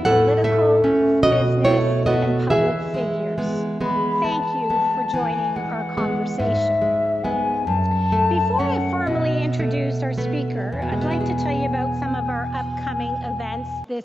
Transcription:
0.05 A2 A4 F#5
0.44 A3 A4 E5
0.84 A3 C#4
1.23 B2 F#4 D#5
1.64 A3 E4 C#5
2.06 A3 B3 F#4 D#5
2.50 E3 G#4 E5
2.94 G#3
3.38 G#3 B3
3.81 G#3 B3 B5
4.24 B3 A5
4.70 G#3 B3
5.13 E3 G#5
5.56 G#3 F#5
5.97 G#3 B3
6.39 G#2 E5
6.82 G#3
7.24 G#3 B3 G#5
7.66 F#2 A5
8.12 A3
8.59 A3 C#4 F#5
9.06 B2 D#5
9.59 A3
10.18 A3 B3
10.71 E2 G#5
10.82 B2
10.92 G#3
11.01 B3
11.11 E4
11.21 G#4

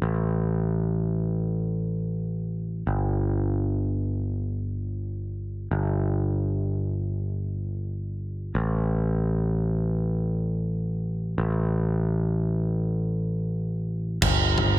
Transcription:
0.02 A1
2.87 G1
5.71 G1
8.55 A1
11.38 A1
14.22 G1, kick, floor tom, crash
14.58 mid tom

